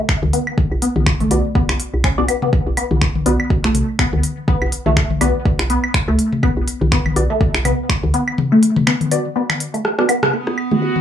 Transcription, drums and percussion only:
0.09 finger snap, kick
0.23 high tom
0.33 open hi-hat
0.47 claves
0.58 kick, high tom
0.82 open hi-hat
0.96 high tom
1.06 finger snap, kick, claves
1.20 open hi-hat, high tom
1.31 open hi-hat
1.55 kick
1.69 finger snap, claves
1.80 open hi-hat
2.04 finger snap, kick
2.28 open hi-hat, claves
2.42 mid tom
2.53 kick
2.77 open hi-hat, claves
2.91 high tom
3.02 finger snap, kick
3.15 high tom
3.26 open hi-hat
3.40 claves
3.50 kick
3.64 finger snap
3.75 open hi-hat, mid tom
3.99 finger snap, kick, claves
4.13 high tom
4.23 open hi-hat
4.48 kick, high tom
4.62 claves
4.72 open hi-hat
4.86 high tom
4.97 finger snap, kick
5.10 high tom
5.21 open hi-hat, claves
5.45 kick
5.59 finger snap
5.70 open hi-hat
5.84 claves
5.94 finger snap, kick
6.19 open hi-hat
6.33 mid tom
6.43 kick, claves
6.68 open hi-hat
6.81 high tom
6.92 finger snap, kick
7.06 high tom, claves
7.16 open hi-hat
7.41 kick
7.55 finger snap
7.65 open hi-hat, mid tom, claves
7.89 finger snap, kick
8.03 high tom
8.14 open hi-hat
8.28 claves
8.38 mid tom, high tom
8.63 open hi-hat
8.76 mid tom, high tom
8.87 finger snap, claves
9.01 open hi-hat, high tom
9.12 open hi-hat
9.50 finger snap, high tom, claves
9.60 open hi-hat
9.74 open hi-hat
9.85 cross-stick
9.99 cross-stick
10.09 open hi-hat, claves
10.23 cross-stick, mid tom
10.47 cross-stick
10.58 claves
10.71 high tom
10.96 high tom

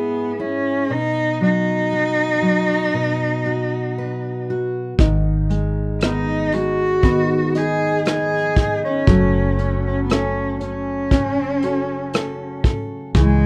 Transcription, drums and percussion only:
4.99 kick, closed hi-hat
5.50 closed hi-hat
6.01 cross-stick, closed hi-hat
6.52 closed hi-hat
7.03 kick, closed hi-hat
7.55 closed hi-hat
8.05 cross-stick, closed hi-hat
8.56 kick, closed hi-hat
9.07 kick, closed hi-hat
9.59 closed hi-hat
10.10 cross-stick, closed hi-hat
10.61 closed hi-hat
11.11 kick, closed hi-hat
11.62 closed hi-hat
12.13 cross-stick, closed hi-hat
12.64 kick, closed hi-hat
13.14 kick, closed hi-hat

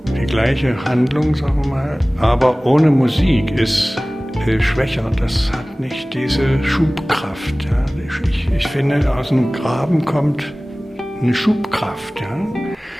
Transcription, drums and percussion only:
0.07 closed hi-hat
0.46 closed hi-hat
0.86 cross-stick, closed hi-hat
1.22 closed hi-hat
1.48 kick
1.64 closed hi-hat
2.00 kick, closed hi-hat
2.24 kick
2.41 cross-stick, closed hi-hat
2.78 closed hi-hat
3.18 kick, closed hi-hat
3.57 closed hi-hat
3.97 cross-stick, closed hi-hat
4.34 closed hi-hat
4.60 kick
4.75 closed hi-hat
5.12 kick, closed hi-hat
5.36 kick
5.53 cross-stick, closed hi-hat
5.91 closed hi-hat
6.30 closed hi-hat
6.69 closed hi-hat
7.09 cross-stick, closed hi-hat
7.46 closed hi-hat
7.72 kick
7.87 closed hi-hat
8.24 kick, closed hi-hat
8.48 kick
8.65 cross-stick, closed hi-hat
9.01 kick, closed hi-hat

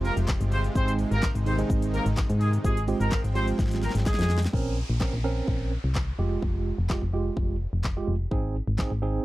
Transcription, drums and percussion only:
0.05 open hi-hat, shaker
0.17 closed hi-hat, shaker
0.28 kick, snare, clap, shaker
0.41 closed hi-hat, shaker
0.52 open hi-hat, shaker
0.64 closed hi-hat, shaker
0.75 kick, shaker
0.88 closed hi-hat, shaker
0.99 open hi-hat, shaker
1.12 closed hi-hat, shaker
1.23 kick, snare, clap, shaker
1.35 closed hi-hat, shaker
1.46 open hi-hat, shaker
1.59 closed hi-hat, shaker
1.70 kick, shaker
1.82 closed hi-hat, shaker
1.94 open hi-hat, shaker
2.06 closed hi-hat, shaker
2.17 kick, snare, clap, shaker
2.30 closed hi-hat, shaker
2.41 open hi-hat, shaker
2.53 closed hi-hat, shaker
2.64 kick, shaker
2.77 closed hi-hat, shaker
2.88 open hi-hat, shaker
3.01 closed hi-hat, shaker
3.12 kick, snare, clap, shaker
3.25 closed hi-hat, shaker
3.35 open hi-hat, shaker
3.48 closed hi-hat, shaker
3.59 kick, snare, shaker
3.67 snare
3.71 snare, closed hi-hat, shaker
3.83 snare, open hi-hat, shaker
3.90 snare
3.95 snare, closed hi-hat, shaker
4.06 kick, snare, clap, shaker
4.14 snare
4.19 snare, closed hi-hat, shaker
4.30 snare, open hi-hat, shaker
4.38 snare
4.42 snare, closed hi-hat, shaker
4.53 kick
5.01 kick, snare, clap
5.48 kick
5.95 kick, snare, clap
6.42 kick
6.90 kick, snare, clap
7.37 kick
7.84 kick, snare, clap
8.31 kick
8.79 kick, snare, clap

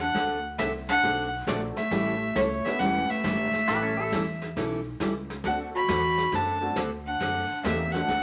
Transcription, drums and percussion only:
0.15 brush sweep, kick, snare
0.59 kick, snare, hi-hat pedal
0.89 snare
1.03 brush sweep, kick, snare
1.47 kick, snare, hi-hat pedal
1.77 snare
1.91 brush sweep, kick, snare
2.36 kick, snare, hi-hat pedal
2.65 snare
2.80 brush sweep, kick, snare
3.24 kick, snare, hi-hat pedal
3.53 snare
3.68 brush sweep, kick, snare
4.12 kick, snare, hi-hat pedal
4.42 snare
4.56 brush sweep, kick, snare
5.00 kick, snare, hi-hat pedal
5.30 snare
5.44 brush sweep, kick, snare
5.88 kick, snare, hi-hat pedal
6.18 snare
6.32 brush sweep, kick, snare
6.76 kick, snare, hi-hat pedal
7.20 brush sweep, kick, snare
7.64 kick, snare, hi-hat pedal
7.94 snare
8.08 brush sweep, kick, snare

